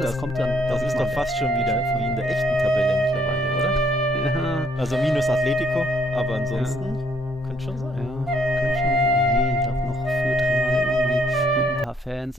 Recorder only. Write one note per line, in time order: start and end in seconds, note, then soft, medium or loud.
0.34 1.29 D#5 medium
1.28 2.22 F5 medium
2.20 3.05 D#5 medium
3.05 3.14 D#5 medium
3.12 4.63 D5 medium
4.90 6.59 D#5 medium
8.26 8.34 F5 medium
8.32 8.76 D#5 loud
8.75 9.61 F5 loud
10.04 11.34 D#5 loud
11.33 11.77 D5 medium
11.76 11.84 C5 medium